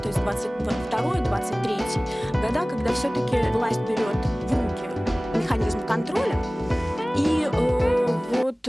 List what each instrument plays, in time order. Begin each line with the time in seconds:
Already playing: grand piano G3 D4 E4 F#4 B4
0.05 fm bass F#1, closed hi-hat
0.14 fm bass B1, analog synth pad D3 F#3 A3 B3 F#4, grand piano A3 B3 D4 F#4 B4, kick, closed hi-hat, tambourine
0.32 closed hi-hat
0.43 closed hi-hat
0.60 fm bass D2, closed hi-hat
0.70 fm bass B1, grand piano A3 B3 D4 F#4 B4, snare, clap, closed hi-hat, tambourine
0.87 closed hi-hat
0.97 fm bass B2, clean electric guitar F#4, open hi-hat, tambourine
1.14 kick, closed hi-hat
1.24 fm bass A2, grand piano A3 B3 C4 F#4 B4, kick, closed hi-hat, tambourine
1.31 grand piano D4
1.41 closed hi-hat
1.52 fm bass B2, clean electric guitar G4, closed hi-hat, tambourine
1.69 closed hi-hat
1.79 fm bass B1, grand piano A3 B3 D4 F#4 B4, clean electric guitar A4, snare, clap, closed hi-hat, tambourine
1.96 fm bass B1, kick, closed hi-hat
2.06 open hi-hat, tambourine
2.23 fm bass F#1, closed hi-hat
2.33 fm bass B1, grand piano A3 B3 C4 F#4 B4, clean electric guitar B4, kick, closed hi-hat, tambourine
2.40 grand piano D4
2.50 closed hi-hat
2.61 closed hi-hat
2.78 fm bass D2, closed hi-hat
2.88 fm bass B1, grand piano A3 B3 D4 F#4 B4, clean electric guitar B4, snare, clap, closed hi-hat, tambourine
3.06 closed hi-hat
3.16 fm bass B2, open hi-hat, tambourine
3.32 clean electric guitar A4, kick, closed hi-hat
3.43 fm bass A2, grand piano A3 B3 D4 F#4 B4, kick, closed hi-hat, tambourine
3.60 closed hi-hat
3.70 fm bass B2, closed hi-hat, tambourine
3.87 closed hi-hat
3.96 grand piano A3 B3 D4 F#4 B4, snare, clap, closed hi-hat, tambourine
4.14 fm bass B1, kick, closed hi-hat
4.25 fm bass A1, kick, open hi-hat, tambourine
4.41 fm bass B1, closed hi-hat
4.51 fm bass E2, analog synth pad E3 G3 B3 D4, grand piano G3 D4 E4 F#4 A#4, kick, closed hi-hat, tambourine
4.59 grand piano B4
4.69 closed hi-hat
4.80 closed hi-hat
4.96 fm bass G2, closed hi-hat
5.06 fm bass E2, grand piano G3 D4 E4 F#4 B4, snare, clap, closed hi-hat, tambourine
5.24 closed hi-hat
5.34 fm bass E3, clean electric guitar F#4, open hi-hat, tambourine
5.51 kick, closed hi-hat
5.60 fm bass E2, grand piano G3 D4 E4 F#4 B4, kick, closed hi-hat, tambourine
5.79 closed hi-hat
5.89 fm bass E3, closed hi-hat, tambourine
6.06 closed hi-hat
6.15 fm bass E2, grand piano G3 D4 E4 F#4 B4, clean electric guitar A4, snare, clap, closed hi-hat, tambourine
6.33 fm bass E2, kick, closed hi-hat
6.43 open hi-hat, tambourine
6.60 fm bass B1, closed hi-hat
6.69 fm bass E2, grand piano G3 D4 E4 F#4 A4, clean electric guitar B4, kick, closed hi-hat, tambourine
6.87 closed hi-hat
6.98 clean electric guitar B4, closed hi-hat
7.15 fm bass G2, closed hi-hat
7.24 fm bass E2, grand piano G3 D4 E4 F#4 B4, snare, clap, closed hi-hat, tambourine
7.42 closed hi-hat
7.53 fm bass E3, clean electric guitar A4, kick, open hi-hat, tambourine
7.69 kick, closed hi-hat
7.79 fm bass E2, grand piano G3 D4 E4 F#4 A4, clean electric guitar B4, kick, closed hi-hat, tambourine
7.87 grand piano B4
7.97 closed hi-hat
8.07 fm bass E3, closed hi-hat, tambourine
8.24 closed hi-hat
8.33 grand piano G3 D4 E4 F#4 A4, snare, clap, closed hi-hat, tambourine
8.38 clean electric guitar A4